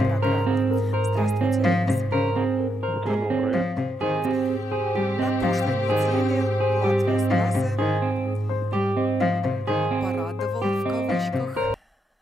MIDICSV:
0, 0, Header, 1, 7, 480
1, 0, Start_track
1, 0, Key_signature, -4, "major"
1, 0, Tempo, 472441
1, 231, Time_signature, 4, 2, 24, 8
1, 11929, End_track
2, 0, Start_track
2, 0, Title_t, "Clarinet"
2, 0, Program_c, 0, 71
2, 4075, Note_on_c, 0, 72, 70
2, 7632, Note_off_c, 0, 72, 0
2, 11755, Note_on_c, 0, 73, 70
2, 11929, Note_off_c, 0, 73, 0
2, 11929, End_track
3, 0, Start_track
3, 0, Title_t, "Grand piano"
3, 0, Program_c, 1, 0
3, 0, Note_on_c, 1, 72, 73
3, 213, Note_off_c, 1, 72, 0
3, 228, Note_on_c, 1, 72, 76
3, 464, Note_on_c, 1, 68, 59
3, 542, Note_off_c, 1, 72, 0
3, 715, Note_on_c, 1, 70, 68
3, 780, Note_off_c, 1, 68, 0
3, 945, Note_on_c, 1, 72, 80
3, 1024, Note_off_c, 1, 70, 0
3, 1184, Note_on_c, 1, 68, 60
3, 1260, Note_off_c, 1, 72, 0
3, 1435, Note_on_c, 1, 73, 61
3, 1500, Note_off_c, 1, 68, 0
3, 1668, Note_on_c, 1, 77, 72
3, 1744, Note_off_c, 1, 73, 0
3, 1908, Note_on_c, 1, 72, 59
3, 1982, Note_off_c, 1, 77, 0
3, 2139, Note_off_c, 1, 72, 0
3, 2154, Note_on_c, 1, 72, 80
3, 2396, Note_on_c, 1, 68, 63
3, 2464, Note_off_c, 1, 72, 0
3, 2634, Note_on_c, 1, 70, 53
3, 2704, Note_off_c, 1, 68, 0
3, 2873, Note_on_c, 1, 72, 75
3, 2943, Note_off_c, 1, 70, 0
3, 3117, Note_on_c, 1, 68, 57
3, 3183, Note_off_c, 1, 72, 0
3, 3358, Note_on_c, 1, 73, 60
3, 3425, Note_off_c, 1, 68, 0
3, 3598, Note_on_c, 1, 77, 66
3, 3665, Note_off_c, 1, 73, 0
3, 3838, Note_on_c, 1, 72, 55
3, 3905, Note_off_c, 1, 77, 0
3, 4066, Note_off_c, 1, 72, 0
3, 4081, Note_on_c, 1, 72, 71
3, 4319, Note_on_c, 1, 67, 53
3, 4386, Note_off_c, 1, 72, 0
3, 4557, Note_on_c, 1, 68, 57
3, 4625, Note_off_c, 1, 67, 0
3, 4790, Note_on_c, 1, 72, 76
3, 4865, Note_off_c, 1, 68, 0
3, 5026, Note_on_c, 1, 67, 53
3, 5102, Note_off_c, 1, 72, 0
3, 5277, Note_on_c, 1, 75, 56
3, 5341, Note_off_c, 1, 67, 0
3, 5519, Note_on_c, 1, 77, 66
3, 5585, Note_off_c, 1, 75, 0
3, 5752, Note_on_c, 1, 72, 62
3, 5825, Note_off_c, 1, 77, 0
3, 5963, Note_off_c, 1, 72, 0
3, 5978, Note_on_c, 1, 72, 72
3, 6222, Note_on_c, 1, 67, 53
3, 6298, Note_off_c, 1, 72, 0
3, 6468, Note_on_c, 1, 68, 56
3, 6539, Note_off_c, 1, 67, 0
3, 6713, Note_on_c, 1, 72, 73
3, 6782, Note_off_c, 1, 68, 0
3, 6946, Note_on_c, 1, 67, 57
3, 7023, Note_off_c, 1, 72, 0
3, 7185, Note_on_c, 1, 75, 59
3, 7261, Note_off_c, 1, 67, 0
3, 7429, Note_on_c, 1, 77, 69
3, 7501, Note_off_c, 1, 75, 0
3, 7672, Note_on_c, 1, 72, 62
3, 7742, Note_off_c, 1, 77, 0
3, 7895, Note_off_c, 1, 72, 0
3, 7910, Note_on_c, 1, 72, 76
3, 8222, Note_off_c, 1, 72, 0
3, 8391, Note_on_c, 1, 68, 61
3, 8630, Note_on_c, 1, 72, 76
3, 8703, Note_off_c, 1, 68, 0
3, 8875, Note_on_c, 1, 67, 59
3, 8942, Note_off_c, 1, 72, 0
3, 9110, Note_on_c, 1, 75, 58
3, 9184, Note_off_c, 1, 67, 0
3, 9356, Note_on_c, 1, 77, 73
3, 9422, Note_off_c, 1, 75, 0
3, 9590, Note_on_c, 1, 72, 67
3, 9664, Note_off_c, 1, 77, 0
3, 9818, Note_off_c, 1, 72, 0
3, 9833, Note_on_c, 1, 72, 76
3, 10143, Note_off_c, 1, 72, 0
3, 10313, Note_on_c, 1, 68, 63
3, 10557, Note_on_c, 1, 72, 83
3, 10623, Note_off_c, 1, 68, 0
3, 10792, Note_on_c, 1, 67, 59
3, 10864, Note_off_c, 1, 72, 0
3, 11027, Note_on_c, 1, 75, 62
3, 11103, Note_off_c, 1, 67, 0
3, 11264, Note_on_c, 1, 77, 76
3, 11341, Note_off_c, 1, 75, 0
3, 11515, Note_on_c, 1, 72, 60
3, 11580, Note_off_c, 1, 77, 0
3, 11733, Note_off_c, 1, 72, 0
3, 11749, Note_on_c, 1, 72, 80
3, 11929, Note_off_c, 1, 72, 0
3, 11929, End_track
4, 0, Start_track
4, 0, Title_t, "Clean electric guitar"
4, 0, Program_c, 2, 27
4, 228, Note_on_c, 2, 70, 80
4, 472, Note_on_c, 2, 60, 73
4, 542, Note_off_c, 2, 70, 0
4, 783, Note_off_c, 2, 60, 0
4, 952, Note_on_c, 2, 70, 60
4, 1192, Note_on_c, 2, 68, 62
4, 1263, Note_off_c, 2, 70, 0
4, 1432, Note_on_c, 2, 60, 78
4, 1503, Note_off_c, 2, 68, 0
4, 1743, Note_off_c, 2, 60, 0
4, 2156, Note_on_c, 2, 70, 83
4, 2400, Note_on_c, 2, 60, 62
4, 2464, Note_off_c, 2, 70, 0
4, 2706, Note_off_c, 2, 60, 0
4, 2877, Note_on_c, 2, 70, 58
4, 3117, Note_on_c, 2, 68, 59
4, 3185, Note_off_c, 2, 70, 0
4, 3355, Note_on_c, 2, 60, 72
4, 3425, Note_off_c, 2, 68, 0
4, 3664, Note_off_c, 2, 60, 0
4, 4074, Note_on_c, 2, 68, 73
4, 4315, Note_on_c, 2, 60, 57
4, 4383, Note_off_c, 2, 68, 0
4, 4624, Note_off_c, 2, 60, 0
4, 4792, Note_on_c, 2, 68, 53
4, 5034, Note_on_c, 2, 67, 56
4, 5103, Note_off_c, 2, 68, 0
4, 5272, Note_on_c, 2, 60, 69
4, 5343, Note_off_c, 2, 67, 0
4, 5583, Note_off_c, 2, 60, 0
4, 5992, Note_on_c, 2, 68, 70
4, 6230, Note_on_c, 2, 60, 59
4, 6303, Note_off_c, 2, 68, 0
4, 6542, Note_off_c, 2, 60, 0
4, 6710, Note_on_c, 2, 68, 57
4, 6950, Note_on_c, 2, 67, 63
4, 7022, Note_off_c, 2, 68, 0
4, 7188, Note_on_c, 2, 60, 69
4, 7262, Note_off_c, 2, 67, 0
4, 7502, Note_off_c, 2, 60, 0
4, 7911, Note_on_c, 2, 68, 75
4, 8149, Note_on_c, 2, 60, 61
4, 8222, Note_off_c, 2, 68, 0
4, 8462, Note_off_c, 2, 60, 0
4, 8869, Note_on_c, 2, 67, 63
4, 9111, Note_on_c, 2, 60, 75
4, 9182, Note_off_c, 2, 67, 0
4, 9422, Note_off_c, 2, 60, 0
4, 9829, Note_on_c, 2, 68, 79
4, 10068, Note_on_c, 2, 60, 67
4, 10142, Note_off_c, 2, 68, 0
4, 10381, Note_off_c, 2, 60, 0
4, 10786, Note_on_c, 2, 67, 57
4, 11030, Note_on_c, 2, 60, 69
4, 11101, Note_off_c, 2, 67, 0
4, 11342, Note_off_c, 2, 60, 0
4, 11752, Note_on_c, 2, 70, 77
4, 11929, Note_off_c, 2, 70, 0
4, 11929, End_track
5, 0, Start_track
5, 0, Title_t, "String section"
5, 0, Program_c, 3, 48
5, 4078, Note_on_c, 3, 67, 58
5, 4083, Note_on_c, 3, 60, 62
5, 7634, Note_off_c, 3, 67, 0
5, 7636, Note_off_c, 3, 60, 0
5, 11754, Note_on_c, 3, 61, 73
5, 11754, Note_on_c, 3, 70, 67
5, 11929, Note_off_c, 3, 61, 0
5, 11929, Note_off_c, 3, 70, 0
5, 11929, End_track
6, 0, Start_track
6, 0, Title_t, "Cello"
6, 0, Program_c, 4, 42
6, 0, Note_on_c, 4, 48, 64
6, 172, Note_off_c, 4, 48, 0
6, 231, Note_on_c, 4, 49, 79
6, 411, Note_off_c, 4, 49, 0
6, 1189, Note_on_c, 4, 56, 69
6, 1369, Note_off_c, 4, 56, 0
6, 1670, Note_on_c, 4, 53, 84
6, 1850, Note_off_c, 4, 53, 0
6, 1908, Note_on_c, 4, 48, 55
6, 2089, Note_off_c, 4, 48, 0
6, 2147, Note_on_c, 4, 49, 78
6, 2328, Note_off_c, 4, 49, 0
6, 3115, Note_on_c, 4, 56, 56
6, 3293, Note_off_c, 4, 56, 0
6, 3590, Note_on_c, 4, 53, 69
6, 3770, Note_off_c, 4, 53, 0
6, 3831, Note_on_c, 4, 48, 47
6, 4011, Note_off_c, 4, 48, 0
6, 4068, Note_on_c, 4, 51, 71
6, 4249, Note_off_c, 4, 51, 0
6, 5034, Note_on_c, 4, 55, 58
6, 5212, Note_off_c, 4, 55, 0
6, 5511, Note_on_c, 4, 53, 73
6, 5691, Note_off_c, 4, 53, 0
6, 5755, Note_on_c, 4, 48, 55
6, 5933, Note_off_c, 4, 48, 0
6, 5989, Note_on_c, 4, 51, 69
6, 6170, Note_off_c, 4, 51, 0
6, 6949, Note_on_c, 4, 55, 61
6, 7129, Note_off_c, 4, 55, 0
6, 7422, Note_on_c, 4, 53, 79
6, 7605, Note_off_c, 4, 53, 0
6, 7668, Note_on_c, 4, 48, 55
6, 7849, Note_off_c, 4, 48, 0
6, 7908, Note_on_c, 4, 51, 80
6, 8089, Note_off_c, 4, 51, 0
6, 8869, Note_on_c, 4, 55, 63
6, 9049, Note_off_c, 4, 55, 0
6, 9352, Note_on_c, 4, 53, 78
6, 9531, Note_off_c, 4, 53, 0
6, 9593, Note_on_c, 4, 48, 54
6, 9772, Note_off_c, 4, 48, 0
6, 9827, Note_on_c, 4, 51, 77
6, 10008, Note_off_c, 4, 51, 0
6, 10794, Note_on_c, 4, 55, 66
6, 10973, Note_off_c, 4, 55, 0
6, 11273, Note_on_c, 4, 53, 78
6, 11452, Note_off_c, 4, 53, 0
6, 11512, Note_on_c, 4, 48, 56
6, 11691, Note_off_c, 4, 48, 0
6, 11929, End_track
7, 0, Start_track
7, 0, Title_t, "Double bass"
7, 0, Program_c, 5, 43
7, 0, Note_on_c, 5, 44, 72
7, 3935, Note_off_c, 5, 44, 0
7, 4074, Note_on_c, 5, 44, 60
7, 11616, Note_off_c, 5, 44, 0
7, 11753, Note_on_c, 5, 44, 73
7, 11929, Note_off_c, 5, 44, 0
7, 11929, End_track
0, 0, End_of_file